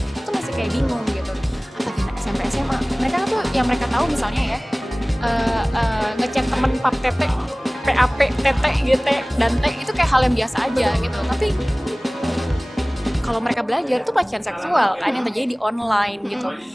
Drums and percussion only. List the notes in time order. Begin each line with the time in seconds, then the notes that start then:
0.06 snare, closed hi-hat
0.15 snare, closed hi-hat
0.25 closed hi-hat
0.34 snare, closed hi-hat
0.43 snare
0.52 closed hi-hat
0.63 snare
0.70 closed hi-hat
0.80 kick
0.89 closed hi-hat
1.07 snare, closed hi-hat
1.25 closed hi-hat
1.34 snare, closed hi-hat
1.43 kick, closed hi-hat
1.52 snare
1.62 closed hi-hat
1.71 closed hi-hat
1.80 snare, closed hi-hat
1.90 snare
1.98 kick, closed hi-hat
2.17 closed hi-hat
2.26 snare
2.34 snare, closed hi-hat
2.44 snare, closed hi-hat
2.53 snare, closed hi-hat
2.63 snare
2.71 snare, closed hi-hat
2.81 snare, closed hi-hat
2.90 snare, closed hi-hat
2.99 snare, closed hi-hat
3.08 snare, closed hi-hat
3.17 snare, closed hi-hat
3.26 snare, closed hi-hat
3.35 snare
3.45 snare, closed hi-hat
3.54 snare, closed hi-hat
3.63 snare, closed hi-hat
3.73 snare, closed hi-hat
3.81 snare, closed hi-hat
3.91 snare, closed hi-hat
3.99 snare, closed hi-hat
4.08 snare, closed hi-hat
4.18 snare, closed hi-hat
4.27 snare, closed hi-hat
4.36 kick, closed hi-hat, crash
4.46 snare
4.54 closed hi-hat
4.73 snare, closed hi-hat
4.82 snare
4.91 closed hi-hat
5.01 snare
5.09 kick, closed hi-hat
5.27 closed hi-hat
5.38 snare
5.47 snare, closed hi-hat
5.55 snare
5.64 kick, closed hi-hat
5.73 snare
5.83 kick, closed hi-hat
5.92 closed hi-hat
6.01 snare, closed hi-hat
6.19 snare, closed hi-hat
6.28 snare
6.37 snare, closed hi-hat
6.42 snare, closed hi-hat
6.47 snare, closed hi-hat
6.51 snare, closed hi-hat
6.56 closed hi-hat
6.65 kick
6.74 closed hi-hat
6.92 snare, closed hi-hat
7.02 snare
7.10 closed hi-hat
7.19 snare, closed hi-hat
7.29 kick, closed hi-hat
7.38 snare
7.48 closed hi-hat
7.65 snare, closed hi-hat
7.75 snare
7.85 closed hi-hat
7.94 snare
8.02 kick, closed hi-hat
8.20 closed hi-hat
8.29 snare
8.38 snare, closed hi-hat
8.48 snare
8.57 kick, closed hi-hat
8.66 snare
8.74 kick, closed hi-hat
8.84 closed hi-hat
8.93 snare, closed hi-hat
9.11 snare, closed hi-hat
9.21 snare
9.30 closed hi-hat
9.39 snare
9.49 closed hi-hat
9.58 kick
9.66 snare, closed hi-hat
9.76 snare
9.84 closed hi-hat
9.94 snare
10.03 kick, closed hi-hat
10.22 kick, closed hi-hat
10.30 snare
10.40 closed hi-hat
10.57 snare, closed hi-hat
10.67 snare
10.76 closed hi-hat
10.86 snare
10.94 kick, closed hi-hat
11.13 closed hi-hat
11.22 snare
11.31 snare, closed hi-hat
11.41 snare
11.50 kick, closed hi-hat
11.59 snare
11.68 kick, closed hi-hat
11.77 closed hi-hat
11.86 snare, closed hi-hat
12.05 snare, closed hi-hat
12.14 snare
12.23 snare, closed hi-hat
12.28 snare, closed hi-hat
12.32 snare, closed hi-hat
12.37 snare, closed hi-hat
12.41 closed hi-hat
12.50 kick
12.60 closed hi-hat
12.77 snare, closed hi-hat
12.88 snare
12.96 closed hi-hat
13.05 snare, closed hi-hat
13.14 kick, closed hi-hat
13.24 snare
13.33 closed hi-hat
13.50 snare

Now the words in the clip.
itu masih kayak bingung gitu. Apa anak SMP SMA. Mereka tuh yang mereka tahu misalnya ya eh, eh, ngechat temen pap tete PAP tete GT dan itu kayak hal yang biasa aja Betul, gitu. tapi kalau mereka belajar itu pelecehan seksual kan yang terjadi di online gitu.